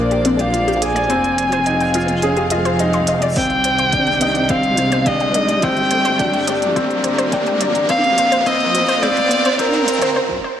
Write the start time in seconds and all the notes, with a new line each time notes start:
Already playing: A#1 A#3 D4 F4 C5 D5, riser
0.11 G4, closed hi-hat
0.25 C4 D4, closed hi-hat
0.39 F5 G5, closed hi-hat
0.53 F4, closed hi-hat
0.68 G4, closed hi-hat
0.82 G#4 D5 G#5, closed hi-hat
0.96 D5, closed hi-hat
1.10 F1 F3 C4 C5, closed hi-hat
1.18 C4
1.24 F5, closed hi-hat
1.38 C5, closed hi-hat
1.47 G#4
1.52 C5, closed hi-hat
1.66 D#4 G5, closed hi-hat
1.80 G5, closed hi-hat
1.94 F4 D#5, closed hi-hat
2.08 closed hi-hat
2.22 G#4, closed hi-hat
2.37 G4, closed hi-hat
2.50 F4 D#5, closed hi-hat
2.65 C5, closed hi-hat
2.79 D#4, closed hi-hat
2.93 C6, closed hi-hat
3.07 D#5, closed hi-hat
3.22 D5, closed hi-hat
3.36 C2 C3 C4 C5 G5, kick, closed hi-hat
3.50 closed hi-hat
3.63 D#3 C5, closed hi-hat
3.79 C5, closed hi-hat
3.91 G3 D4 G5, kick, closed hi-hat
4.07 G5, closed hi-hat
4.21 D#4 D#5, closed hi-hat
4.35 closed hi-hat
4.43 G5
4.49 C4 C5 F5, kick, closed hi-hat
4.63 closed hi-hat
4.77 C5, closed hi-hat
4.92 C5, closed hi-hat
5.06 D4 D#5 G5, kick, closed hi-hat
5.20 G5, closed hi-hat
5.34 D#4 D#5, closed hi-hat
5.49 closed hi-hat
5.62 G1 C4 C5 G5, kick, closed hi-hat
5.77 closed hi-hat
5.91 C5, closed hi-hat
5.98 D3 G4
6.05 C5, closed hi-hat
6.19 D4 G5, kick, closed hi-hat
6.33 G5, closed hi-hat
6.48 D4 D5, closed hi-hat
6.62 A#4, closed hi-hat
6.76 C4 C5, kick, closed hi-hat
6.91 closed hi-hat
7.04 C5, closed hi-hat
7.18 C5, closed hi-hat
7.32 D4 G5, kick, closed hi-hat
7.46 G5, closed hi-hat
7.61 D4 D5, closed hi-hat
7.75 closed hi-hat
7.89 A#1 A#3 C4 C5 F5, kick, closed hi-hat
8.04 closed hi-hat
8.08 C5
8.18 C5, closed hi-hat
8.30 F4 C5, closed hi-hat
8.46 C4 C5 D#5, kick, closed hi-hat
8.60 closed hi-hat
8.69 F5
8.75 C5, closed hi-hat
8.88 C5, closed hi-hat
9.02 C4 C5 D5, kick, closed hi-hat
9.17 closed hi-hat
9.31 C5, closed hi-hat
9.45 C5, closed hi-hat
9.59 C4 A#4 C5, kick, closed hi-hat
9.74 closed hi-hat
9.88 C5, closed hi-hat
10.02 C5, closed hi-hat
10.16 C5
10.44 C5